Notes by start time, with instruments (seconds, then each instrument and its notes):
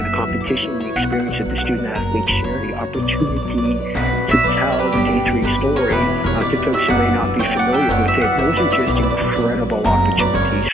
Already playing: upright bass F#1, nylon-string guitar F#3, mandolin E5
0.12 nylon-string guitar E4 F#4 B4
0.27 upright bass F#1, nylon-string guitar E4 F#4 B4
0.41 mandolin D5
0.45 upright bass F#1, nylon-string guitar C#3, mandolin C#5
0.63 nylon-string guitar E4 F#4 B4
0.79 nylon-string guitar E4 F#4 B4, mandolin C#5
0.96 upright bass B1, nylon-string guitar B3, mandolin F#5
1.04 mandolin F#5
1.12 nylon-string guitar F#4 B4 D5, mandolin F#5
1.20 mandolin F#5
1.28 upright bass B1, nylon-string guitar F#4 B4 D5, mandolin F#5
1.34 mandolin F#5
1.41 upright bass B1, nylon-string guitar F#3, mandolin F#5
1.50 mandolin F#5
1.58 nylon-string guitar F#4 B4, mandolin F#5
1.62 nylon-string guitar D5, mandolin F#5
1.77 nylon-string guitar F#4 B4 D5
1.95 upright bass F#1, nylon-string guitar F#3, mandolin A#4
2.11 nylon-string guitar F#4 A#4 C#5
2.27 upright bass F#1, nylon-string guitar F#4 A#4 C#5, mandolin B4
2.44 upright bass F#1, nylon-string guitar C#3, mandolin C#5
2.63 nylon-string guitar F#4 A#4 C#5
2.80 nylon-string guitar F#4 A#4 C#5
2.94 upright bass B1, nylon-string guitar B3, mandolin D5
3.03 mandolin D5
3.12 nylon-string guitar B4 C#5 D5, mandolin D5
3.20 mandolin D5
3.27 upright bass B1, nylon-string guitar B4 C#5 D5, mandolin D5
3.36 mandolin D5
3.43 upright bass B1, nylon-string guitar F#3, mandolin D5
3.49 mandolin D5
3.58 mandolin D5
3.63 nylon-string guitar B4 C#5 D5, mandolin D5
3.80 nylon-string guitar B4 C#5 D5
3.95 upright bass B1, nylon-string guitar B3, mandolin F#4 B4, riq
4.13 nylon-string guitar F#4 B4 D5
4.28 upright bass B1, nylon-string guitar F#4 B4 D5, mandolin C#5 E5
4.43 upright bass B1, nylon-string guitar F#3, mandolin B4 D5, riq
4.62 nylon-string guitar F#4 B4 D5, riq
4.70 mandolin A#4 C#5
4.78 nylon-string guitar F#4 B4 D5, mandolin G4 B4, riq
4.92 upright bass G1, nylon-string guitar G3, mandolin D4 G4, riq
5.12 nylon-string guitar G4 B4 F#5
5.26 upright bass G1, nylon-string guitar F#4 G4 B4
5.42 upright bass G1, nylon-string guitar D3, mandolin G4 B4, riq
5.59 nylon-string guitar F#4 G4 B4, riq
5.75 nylon-string guitar F#4 G4 B4, mandolin A#4 C#5, riq
5.90 upright bass E1, nylon-string guitar E3, mandolin G4 B4, riq
6.07 nylon-string guitar E4 F#4 G4
6.24 upright bass E1, nylon-string guitar E4 F#4 G4, mandolin A#4 C#5
6.39 upright bass E1, nylon-string guitar B2, mandolin B4 D5, riq
6.57 nylon-string guitar E4 F#4 G4, riq
6.73 nylon-string guitar E4 F#4 G4, mandolin C#5 E5, riq
6.88 upright bass F#1, nylon-string guitar F#3, mandolin D5 F#5, riq
7.06 nylon-string guitar D4 F#4 B4, riq
7.22 upright bass F#1, nylon-string guitar D4 F#4 B4, riq
7.39 upright bass F#1, nylon-string guitar F#3, mandolin C#5 G5, riq
7.56 nylon-string guitar C#4 F#4 A#4, mandolin D5 F#5
7.72 nylon-string guitar C#4 F#4 A#4, mandolin E5 G5
7.88 upright bass F#1, mandolin C#5 F#5, riq
8.07 nylon-string guitar E4 F#4 B4, mandolin C#5 E5
8.21 upright bass F#1, nylon-string guitar E4 F#4 B4, mandolin D5 F#5
8.38 upright bass F#1, nylon-string guitar C#3, mandolin C#5 E5, riq
8.56 nylon-string guitar E4 F#4 B4, mandolin B4 D5, riq
8.70 nylon-string guitar E4 F#4 B4, mandolin C#5 E5, riq
8.86 upright bass B1, nylon-string guitar B3, mandolin B4 D5, riq
8.95 mandolin B4 D5
9.02 nylon-string guitar F#4 B4 D5, mandolin B4 D5
9.10 mandolin B4 D5
9.17 nylon-string guitar F#4 B4 D5, mandolin B4 D5
9.21 upright bass B1, mandolin B4
9.25 mandolin D5
9.31 mandolin B4 D5
9.36 upright bass B1, nylon-string guitar F#3, riq
9.41 mandolin B4 D5
9.55 nylon-string guitar F#4 B4 D5
9.69 nylon-string guitar F#4 B4 D5, riq
9.84 upright bass F#1, nylon-string guitar F#3, mandolin F#4 A#4, riq
10.02 nylon-string guitar F#4 A#4 C#5
10.17 upright bass F#1, nylon-string guitar F#4 A#4 C#5, mandolin B4 D5
10.33 upright bass F#1, nylon-string guitar C#3, mandolin A#4 C#5, riq
10.50 nylon-string guitar F#4 A#4 C#5, riq
10.66 nylon-string guitar F#4